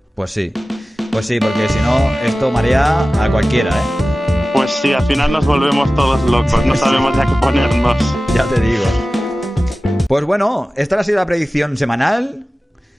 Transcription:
0.55 snare
0.70 snare
0.99 snare
1.13 snare
1.41 D4, snare
1.55 snare
1.70 D2 G3, kick, crash
1.98 D2 A3, kick, closed hi-hat
2.13 muted clean electric guitar stroke, snare
2.27 A3, muted clean electric guitar stroke, snare, closed hi-hat
2.42 muted fingered electric bass stroke
2.56 A1 G3, closed hi-hat
2.70 F3, kick, closed hi-hat
2.85 D2 A3, closed hi-hat
2.99 A3, snare
3.12 F3 G3 A3 C4 E4, muted clean electric guitar stroke, kick, snare, closed hi-hat
3.28 C2 F3
3.42 D2 A3, muted clean electric guitar stroke, snare, closed hi-hat
3.55 F3 A3 C4 D4, snare
3.70 C#2 F3 C4, open hi-hat
3.84 F3 A3 C4 E4
3.99 D2 G3 D4, kick, closed hi-hat
4.28 F2 A3, kick, closed hi-hat
4.42 muted clean electric guitar stroke, snare
4.57 muted clean electric guitar stroke, snare, closed hi-hat
4.85 G3, closed hi-hat
4.99 F3, kick, closed hi-hat
5.15 closed hi-hat
5.28 A3, muted fingered electric bass stroke, snare
5.41 D2 F3 A3 C4 E4, muted clean electric guitar stroke, kick, snare, closed hi-hat
5.55 F3
5.70 C4, muted clean electric guitar stroke, snare, closed hi-hat
5.84 D3 F3 A3 C4 E4, kick, snare
5.98 F3, kick, open hi-hat
6.13 C#2 F3 A3 C4 E4, snare
6.27 D2 G3 D4, kick, closed hi-hat
6.56 D2 A3 C4 F4 A4, kick, closed hi-hat
6.71 muted clean electric guitar stroke, snare
6.84 C4 F4 A4, muted clean electric guitar stroke, snare, closed hi-hat
7.00 muted fingered electric bass stroke
7.13 A1 G3, muted clean electric guitar stroke, closed hi-hat
7.27 F3, muted clean electric guitar stroke, kick, closed hi-hat
7.41 D2 D4, muted clean electric guitar stroke, closed hi-hat
7.55 A3 C4 F4 A4, snare
7.70 muted clean electric guitar stroke, kick, snare, closed hi-hat
7.84 C2 F3, muted clean electric guitar stroke
7.99 D2 C4, muted clean electric guitar stroke, snare, closed hi-hat
8.14 A3, muted clean electric guitar stroke, snare
8.28 F#1 F3 C4 F4 A4, open hi-hat
8.42 muted clean electric guitar stroke
8.56 G1 G3 B3, kick, closed hi-hat
8.84 A1 A3 B3 F4 A4, kick, closed hi-hat
8.99 muted clean electric guitar stroke, snare
9.13 A#3 E4 G#4, muted clean electric guitar stroke, snare, closed hi-hat
9.24 B3 F4 A4
9.42 G3, muted clean electric guitar stroke, closed hi-hat
9.56 F3, muted clean electric guitar stroke, kick, closed hi-hat
9.70 muted clean electric guitar stroke, closed hi-hat
9.84 G2 A3 B3 F4 A4, snare
9.99 muted clean electric guitar stroke, kick, snare, closed hi-hat

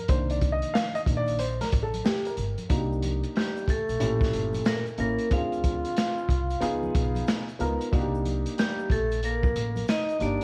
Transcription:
0.08 C2 D#3 A#3 D4 C5, kick, closed hi-hat, shaker
0.30 D5, closed hi-hat, shaker
0.41 kick, closed hi-hat, high conga, low conga, shaker
0.52 D#5
0.62 closed hi-hat, shaker
0.74 F5, snare, high conga, shaker
0.95 D#5, closed hi-hat, shaker
1.06 A#1 D#3 A#3 D4, kick, closed hi-hat, low conga, shaker
1.17 D5
1.28 closed hi-hat, shaker
1.39 C5, closed hi-hat, shaker
1.61 A#4, snare, closed hi-hat, high conga, shaker
1.72 A1, kick, closed hi-hat, shaker
1.82 A4
1.93 closed hi-hat, high conga, shaker
2.04 G4, snare, shaker
2.25 A#4, closed hi-hat, shaker
2.37 G1, closed hi-hat, low conga, shaker
2.58 closed hi-hat, high conga, shaker
2.69 C2 A#3 D4 D#4 F#4, kick, closed hi-hat, shaker
2.77 G4
2.93 shaker
3.03 closed hi-hat, high conga, shaker
3.24 closed hi-hat, shaker
3.36 G3 G4, snare, closed hi-hat, shaker
3.57 closed hi-hat, shaker
3.68 A3 A4, kick, closed hi-hat, low conga, shaker
3.89 A#1, closed hi-hat, shaker
3.99 A1 A#2 C#4 E4 G4, closed hi-hat, shaker
4.21 kick, snare, high conga, shaker
4.33 G1, closed hi-hat, shaker
4.53 closed hi-hat, high conga, shaker
4.65 A#3 A#4, snare, closed hi-hat, shaker
4.86 closed hi-hat, shaker
4.98 A1 A#3 C#4 E4 A#4, closed hi-hat, low conga, shaker
5.19 closed hi-hat, shaker
5.30 D2 C4 D4 D#4 F4 G#4 F5, kick, closed hi-hat, shaker
5.38 F4
5.52 closed hi-hat, shaker
5.64 kick, closed hi-hat, high conga, shaker
5.85 closed hi-hat, shaker
5.96 snare, closed hi-hat, shaker
6.18 shaker
6.29 C2, kick, closed hi-hat, low conga, shaker
6.50 closed hi-hat, shaker
6.60 C#2 B3 D#4 F4 G#4, closed hi-hat, shaker
6.83 high conga, shaker
6.95 B1, kick, closed hi-hat, shaker
7.15 closed hi-hat, high conga, shaker
7.27 snare, closed hi-hat, shaker
7.48 closed hi-hat, shaker
7.59 C#2 B3 D#4 F4 A#4, closed hi-hat, low conga, shaker
7.81 closed hi-hat, shaker
7.92 C2 A#3 D4 D#4 F#4, kick, closed hi-hat, shaker
8.00 G4
8.15 shaker
8.25 closed hi-hat, high conga, shaker
8.46 closed hi-hat, shaker
8.58 G3 G4, snare, closed hi-hat, shaker
8.79 shaker
8.90 A#1 A3 A4, kick, closed hi-hat, low conga, shaker
9.11 closed hi-hat, shaker
9.23 A#3 A#4, closed hi-hat, shaker
9.43 kick, high conga, shaker
9.56 A1, closed hi-hat, shaker
9.76 closed hi-hat, high conga, shaker
9.88 D#4 D#5, snare, closed hi-hat, shaker
10.09 closed hi-hat, shaker
10.19 G1 A#3 D4 D#4 G4 D5, closed hi-hat, low conga, shaker

